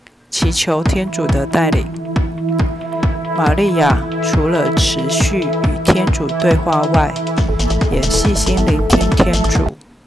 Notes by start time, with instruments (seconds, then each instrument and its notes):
0.42 synth texture E3 E4, ambient pad E4, kick
0.64 closed hi-hat
0.70 ambient pad A4
0.75 closed hi-hat
0.86 kick
0.98 ambient pad E5
1.07 closed hi-hat
1.18 closed hi-hat
1.29 kick
1.51 closed hi-hat
1.62 closed hi-hat
1.73 kick
1.94 closed hi-hat
2.05 closed hi-hat
2.16 kick
2.38 closed hi-hat
2.49 closed hi-hat
2.59 kick
2.81 closed hi-hat
2.92 closed hi-hat
3.03 kick, closed hi-hat
3.25 closed hi-hat
3.36 closed hi-hat
3.46 kick, closed hi-hat
3.68 closed hi-hat
3.79 closed hi-hat
3.90 kick, closed hi-hat
4.12 closed hi-hat
4.23 closed hi-hat
4.33 kick, closed hi-hat
4.55 closed hi-hat
4.66 closed hi-hat
4.77 kick, closed hi-hat
4.99 closed hi-hat
5.09 closed hi-hat
5.20 kick, closed hi-hat
5.42 closed hi-hat
5.53 closed hi-hat
5.64 kick, closed hi-hat
5.86 closed hi-hat
5.96 closed hi-hat
6.07 kick, closed hi-hat
6.29 closed hi-hat
6.40 closed hi-hat
6.51 kick, closed hi-hat
6.73 closed hi-hat
6.83 closed hi-hat
6.94 kick, closed hi-hat
7.16 closed hi-hat
7.27 closed hi-hat
7.38 synth arpeggio sound A3, synth texture A4, kick, closed hi-hat, shekere
7.49 analog synth bass A1, synth arpeggio sound A4
7.59 analog synth bass A1, synth arpeggio sound B3, closed hi-hat, shekere
7.70 analog synth bass A1, synth arpeggio sound A3, closed hi-hat, shekere
7.81 synth arpeggio sound A4, kick, closed hi-hat, shekere
7.92 analog synth bass E1, synth arpeggio sound B3
8.03 analog synth bass E1, synth arpeggio sound A3, closed hi-hat, shekere
8.14 analog synth bass E1, synth arpeggio sound A4, closed hi-hat, shekere
8.25 synth arpeggio sound B3, kick, closed hi-hat, shekere
8.36 analog synth bass A1, synth arpeggio sound A3
8.46 analog synth bass A1, synth arpeggio sound A4, closed hi-hat, shekere
8.57 analog synth bass A1, synth arpeggio sound B3, closed hi-hat, shekere
8.68 synth arpeggio sound A3, kick, closed hi-hat, shekere
8.79 analog synth bass A1, synth arpeggio sound A4
8.90 analog synth bass A1, synth arpeggio sound B3, closed hi-hat, shekere
9.01 analog synth bass A1, synth arpeggio sound A3, closed hi-hat, shekere
9.12 synth arpeggio sound A4, kick, closed hi-hat, shekere
9.23 analog synth bass A1, synth arpeggio sound B3
9.33 analog synth bass A1, synth arpeggio sound A3, closed hi-hat, shekere
9.44 analog synth bass A1, synth arpeggio sound A4, closed hi-hat, shekere
9.55 synth arpeggio sound B3, kick, closed hi-hat, shekere